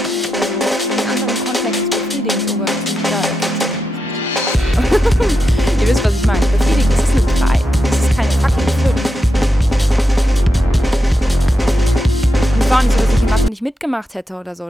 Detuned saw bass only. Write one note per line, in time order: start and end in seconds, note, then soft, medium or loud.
4.55 5.47 F1 loud
5.49 5.85 G1 medium
5.86 5.95 A#1 medium
6.34 6.78 G1 medium
6.80 7.53 F1 loud
7.55 8.47 C#2 loud
8.48 8.85 D#2 medium
8.86 8.95 F#2 loud
9.34 9.78 G1 medium
9.80 10.37 G1 medium
10.36 10.53 F1 medium
10.55 11.47 F1 loud
11.48 11.85 G1 medium
11.86 11.95 A#1 medium
12.34 12.78 G1 medium
12.80 13.48 F1 loud